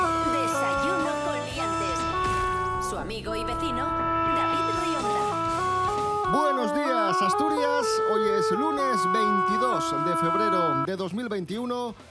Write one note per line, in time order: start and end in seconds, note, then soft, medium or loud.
0.04 0.55 E4 medium
0.54 1.06 C#4 medium
1.05 1.42 D4 medium
1.58 2.11 E4 medium
2.13 2.90 F#4 medium
3.27 4.98 E4 medium
5.02 5.33 G#4 medium
5.32 5.60 E4 medium
5.58 5.90 F#4 medium
5.88 6.25 G#4 medium
6.24 6.57 F#4 medium
6.58 6.87 D4 medium
6.86 7.10 E4 medium
7.09 7.35 F#4 medium
7.34 7.56 G#4 medium
7.57 7.83 B4 medium
7.82 8.56 A4 medium
8.55 8.78 G#4 medium
8.78 9.74 F#4 medium
9.73 10.85 E4 medium